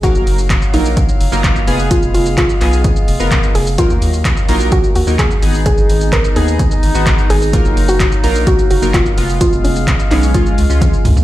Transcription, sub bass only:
X:1
M:4/4
L:1/16
Q:1/4=128
K:Ebm
V:1 name="Sub bass" clef=bass
z G,,, G,,,4 B,,,4 G,,, G,,,3 F,,,2- | F,,, F,,, F,,,4 C,,4 F,,, F,,,3 F,,,2- | F,,, E,, E,,4 B,,,4 E,, E,,3 A,,,2- | A,,, A,,, A,,,4 E,,4 A,,, A,,,3 A,,,2- |
A,,, G,,, G,,,4 B,,,4 G,,, G,,,3 F,,,2- | F,,, F,,, F,,,4 C,,4 D,, D,,3 D,,2 |]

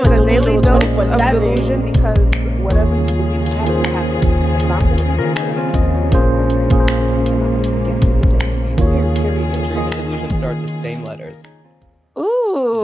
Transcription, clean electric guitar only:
X:1
M:4/4
L:1/16
Q:"Swing 16ths" 1/4=79
K:Bbm
V:1 name="Clean electric guitar"
z16 | z8 z3 [FB] [EA] [CF]3 | z16 | z8 z3 [FB] [EA] [CF]3 |]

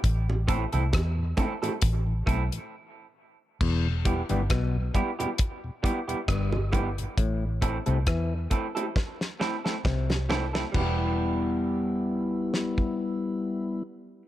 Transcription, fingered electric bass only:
X:1
M:4/4
L:1/16
Q:"Swing 16ths" 1/4=67
K:Em
V:1 name="Fingered electric bass" clef=bass
A,,,3 C,, E,,2 z2 A,,,2 B,,, z4 z | E,,,3 G,,, B,,,2 z6 G,,,4 | A,,,3 C,, E,,2 z6 C,,4 | E,,,16 |]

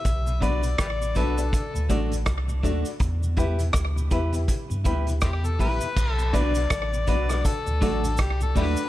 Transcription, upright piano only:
X:1
M:4/4
L:1/16
Q:"Swing 16ths" 1/4=81
K:Em
V:1 name="Upright piano"
z2 [DFBd] z3 [DFBd] [DFBd] z2 [DFAd] z3 [DFAd] z | z2 [EGBe] z3 [EGBe] [EGBe] z2 [EGBe] z3 [EGBe] z | z2 [DFBd] z3 [DFBd] [DFBd] z2 [DFAd] z3 [DFAd] z |]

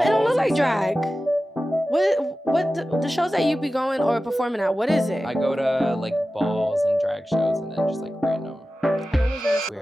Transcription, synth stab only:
X:1
M:4/4
L:1/16
Q:1/4=99
K:Ephr
V:1 name="Synth stab"
[E,B,DG]3 [E,B,DG]3 [E,B,DG]2 z2 [E,B,DG] z4 z | [E,B,DG]3 [E,B,DG]3 [E,B,DG]2 z2 [E,B,DG] z4 z | [F,A,CA]3 [F,A,CA]3 [F,A,CA]2 z2 [F,A,CA] z4 z | [E,A,CG]3 [E,A,CG]3 [E,A,CG]2 z2 [E,A,CG] z4 z |]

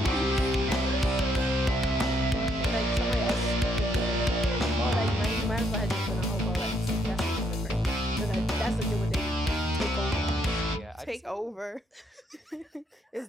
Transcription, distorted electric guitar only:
X:1
M:4/4
L:1/16
Q:1/4=92
K:Aphr
V:1 name="Distorted electric guitar" clef=bass
[C,G,C]16 | [B,,F,B,]16 | A,, A,, A,, A,, G, A,, A,, A,, A,, A,, A,, A,, E, A,,2 A,, | C,2 A,, A,, D, A,, A,,2 D,2 ^D,2 C,2 =D,2 |
[A,,E,A,]2 z12 z2 |]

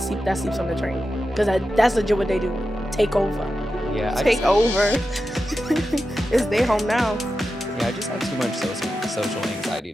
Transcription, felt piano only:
X:1
M:4/4
L:1/8
Q:"Swing 16ths" 1/4=147
K:Em
V:1 name="Felt piano"
g2 e3 z3 | A3 B4 A- | A2 F3 z3 | [B,B]3 [B,B]4 [Dd]- |
[Dd]2 [B,B]3 z3 | [Ee]3 [Ff] [Ee]3 [Ff] |]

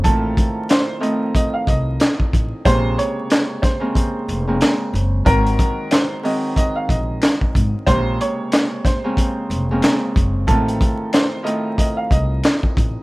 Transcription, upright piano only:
X:1
M:4/4
L:1/16
Q:"Swing 16ths" 1/4=92
K:Bbm
V:1 name="Upright piano"
=A4 c2 e2 e f e6 | c2 d4 c8- c2 | B4 c2 e2 e f e6 | c2 d4 c8- c2 |
=A4 c2 e2 e f e6 |]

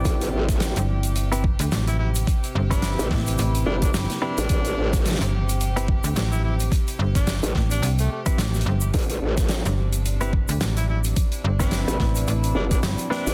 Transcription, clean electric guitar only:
X:1
M:4/4
L:1/16
Q:"Swing 16ths" 1/4=108
K:Am
V:1 name="Clean electric guitar"
[CEGd]8- [CEGd] [CEGB] z6 | z3 [CEGB]8- [CEGB]3 [CEGB] z | z8 z [CEGB] z6 | z8 z3 [CEGB] z4 |
z8 z [CEGB] z6 | z3 [CEGB]8- [CEGB]3 [CEGB] z |]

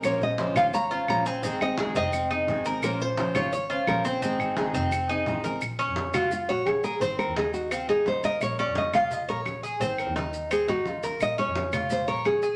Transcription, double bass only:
X:1
M:4/4
L:1/16
Q:1/4=172
K:Bbm
V:1 name="Double bass" clef=bass
B,,,2 B,,,4 A,,,6 B,,,4 | A,,,2 A,,,4 F,,,6 A,,,4 | B,,,2 B,,,4 A,,,6 B,,,4 | A,,,2 A,,,4 F,,,6 =A,,,4 |
B,,,3 F,,6- F,, B,,,6 | A,,,3 E,,6- E,, A,,,6 | B,,,3 F,,6- F,, B,,,6 | A,,,3 E,,6- E,, A,,,6 |
B,,,3 F,,6- F,, B,,,6 |]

